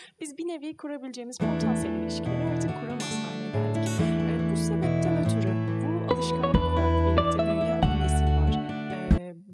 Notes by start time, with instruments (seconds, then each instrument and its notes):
1.40 steel-string acoustic guitar E2 E3 A3 D4 E4
1.62 steel-string acoustic guitar A3
1.82 steel-string acoustic guitar E3
2.25 steel-string acoustic guitar B2 E4
2.47 steel-string acoustic guitar D4
2.68 steel-string acoustic guitar D3 F#4
2.90 steel-string acoustic guitar B3
3.00 steel-string acoustic guitar D4
3.10 steel-string acoustic guitar A3
3.53 steel-string acoustic guitar A2 G#4
3.75 steel-string acoustic guitar E4
3.86 steel-string acoustic guitar F#4
3.98 steel-string acoustic guitar E2 E3 A3 D4 E4
4.20 steel-string acoustic guitar A3
4.39 steel-string acoustic guitar E3
4.82 steel-string acoustic guitar B2 E4
5.05 steel-string acoustic guitar D4
5.25 steel-string acoustic guitar A2 E4
5.47 steel-string acoustic guitar A3
5.67 steel-string acoustic guitar E3
6.10 steel-string acoustic guitar E2 F#4, clean electric guitar B4
6.33 steel-string acoustic guitar C#4
6.43 clean electric guitar C#5
6.54 upright bass E2, steel-string acoustic guitar E2 D4, clean electric guitar B4
6.77 steel-string acoustic guitar E4
6.97 steel-string acoustic guitar D4
7.18 steel-string acoustic guitar E3, clean electric guitar D5
7.39 steel-string acoustic guitar A3, clean electric guitar E5
7.61 steel-string acoustic guitar E4
7.82 upright bass D2, steel-string acoustic guitar D3 A3 D4 F#4, clean electric guitar F#5
8.04 steel-string acoustic guitar F#4
8.27 steel-string acoustic guitar F#4
8.47 steel-string acoustic guitar A3
8.69 steel-string acoustic guitar D4
8.90 steel-string acoustic guitar F#4
9.11 steel-string acoustic guitar E2 E3 A3 D4 E4, upright bass E2